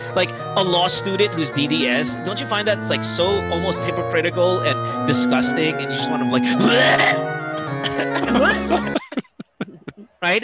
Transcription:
Already playing: lute A#2 A#3 F4, cello A#2, oboe B4
0.11 oboe D#5
0.25 oboe D5
0.39 cello D#3, lute D#3 A#3 F#4, oboe D#5
0.67 oboe C#5
0.81 oboe B4
0.95 cello A#2, lute A#2, oboe A#4
1.23 oboe G#4
1.38 oboe F#4
1.52 cello B2, lute B2 A#3 C#4 F4, oboe F4
1.66 oboe C#4
1.80 oboe D#4
1.94 oboe F#4
2.08 cello A#2, lute A#2 A#3 C#4 F4, oboe F4
2.36 oboe D#4
2.64 cello A2, lute A2, oboe D4
2.92 oboe E4
3.06 oboe F4
3.20 cello F2, lute F2 C4 F4, oboe A4
3.75 cello A#2, lute A#2 A#3 C#4 F4, oboe C#5
4.32 cello A#2, lute A#2, oboe D#5
4.88 cello B2, lute B2 A#3 C#4 F#4
5.15 oboe F5
5.43 lute C#3 A#3 C#4 F#4, cello C#3, oboe F#5
5.71 oboe F5
5.86 oboe F#5
5.99 lute B2, cello B2, oboe G#5
6.54 cello C#3, lute C#3 G#3 D#4 F#4, oboe D#5
7.10 cello D#3, lute D#3 G#3 D#4 F#4
7.25 oboe F#5
7.39 oboe F5
7.54 oboe D#5
7.68 cello C#3, lute C#3, oboe C#5
7.97 oboe B4
8.11 oboe A#4
8.25 cello C#2, lute A#3 C#4 F#4, oboe G#4
8.54 oboe F#4
8.68 oboe A#4
8.82 lute C#3 G#3 C#4 F4, cello C#3, oboe B4

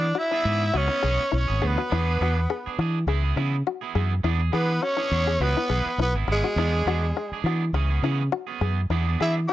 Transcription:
Already playing: fingered electric bass E3, tenor saxophone D4, five-string banjo G#4, trumpet D5
0.15 tenor saxophone E4, five-string banjo F#4, trumpet E5
0.31 clean electric guitar B3 D4 G#4, five-string banjo E4
0.45 fingered electric bass G#2, clean electric guitar E3 B3 D4 G#4
0.74 fingered electric bass C#2, clean electric guitar B3 C#4 G#4, tenor saxophone C#4, five-string banjo F#4, trumpet C#5, muted clean electric guitar stroke
0.88 clean electric guitar B3 C#4 G#4, five-string banjo E4
1.03 fingered electric bass B1, clean electric guitar E3 B3 C#4 G#4, five-string banjo G#4
1.20 muted fingered electric bass stroke
1.32 fingered electric bass B1, tenor saxophone C#4, five-string banjo E4
1.37 trumpet C#5
1.48 fingered electric bass G#1, clean electric guitar B3 C#4 G#4
1.62 fingered electric bass D2, clean electric guitar E3 B3 C#4 G#4, tenor saxophone B3, five-string banjo G#4
1.67 trumpet B4
1.78 five-string banjo F#4
1.90 fingered electric bass E2, clean electric guitar B3 D4 G#4, five-string banjo E4
2.07 clean electric guitar D4 G#4
2.20 fingered electric bass E2, clean electric guitar B3 D4 G#4, five-string banjo F#4
2.50 five-string banjo G#4
2.66 clean electric guitar D4 G#4, muted fingered electric bass stroke
2.79 fingered electric bass E3, clean electric guitar D4 G#4, muted five-string banjo stroke, muted clean electric guitar stroke
3.07 fingered electric bass C#2, clean electric guitar E3 E4 G#4, five-string banjo G#4, muted clean electric guitar stroke
3.23 clean electric guitar B3 E4 G#4
3.36 fingered electric bass C#3, clean electric guitar E3 B3 E4 G#4, five-string banjo E4
3.67 five-string banjo F#4
3.81 clean electric guitar B3 E4 G#4
3.95 fingered electric bass F#2, clean electric guitar E3 B3 E4 G#4, five-string banjo G#4
4.23 fingered electric bass E2, clean electric guitar B3 D4 G#4, five-string banjo E4
4.39 clean electric guitar G#4
4.52 fingered electric bass E3, clean electric guitar B3 D4 G#4, tenor saxophone B3, five-string banjo G#4, trumpet B4
4.83 tenor saxophone C#4, five-string banjo F#4, trumpet C#5
4.97 clean electric guitar D4 G#4, five-string banjo E4
5.12 fingered electric bass E2, clean electric guitar B3 D4 G#4
5.27 five-string banjo G#4
5.40 fingered electric bass C#2, clean electric guitar E3 B3 E4 G#4, tenor saxophone B3, five-string banjo F#4, trumpet B4
5.56 clean electric guitar B3, five-string banjo E4, muted clean electric guitar stroke
5.69 fingered electric bass B1, clean electric guitar E3 B3 E4 G#4, five-string banjo G#4
5.86 muted fingered electric bass stroke
5.98 fingered electric bass B1, tenor saxophone B3, five-string banjo E4, trumpet B4
6.14 fingered electric bass G#1, clean electric guitar B3 E4 G#4
6.28 fingered electric bass G#1, clean electric guitar E3 B3 E4 G#4, muted five-string banjo stroke
6.32 tenor saxophone G#3, trumpet G#4
6.44 five-string banjo F#4
6.56 fingered electric bass E2, clean electric guitar B3 D4 G#4, five-string banjo E4
6.73 clean electric guitar D4 G#4
6.86 fingered electric bass E2, clean electric guitar B3 D4 G#4, five-string banjo F#4
7.17 five-string banjo G#4
7.32 clean electric guitar D4 G#4, muted fingered electric bass stroke
7.44 fingered electric bass E3, clean electric guitar B3 D4 G#4, five-string banjo F#4
7.73 fingered electric bass C#2, clean electric guitar E3 C#4 G#4, five-string banjo G#4, muted clean electric guitar stroke
7.90 clean electric guitar B3 C#4 G#4
8.03 fingered electric bass C#3, clean electric guitar E3 B3 C#4 G#4, five-string banjo E4
8.32 five-string banjo F#4
8.47 clean electric guitar B3 C#4 G#4
8.61 fingered electric bass F#2, clean electric guitar E3 B3 G#4, five-string banjo G#4
8.90 fingered electric bass E2, clean electric guitar E3 B3 D4 G#4, five-string banjo E4
9.07 clean electric guitar B3 D4 G#4
9.19 clean electric guitar E3 B3 D4 G#4, fingered electric bass E3, tenor saxophone E4, five-string banjo G#4, trumpet E5
9.48 five-string banjo F#4, tenor saxophone G#4

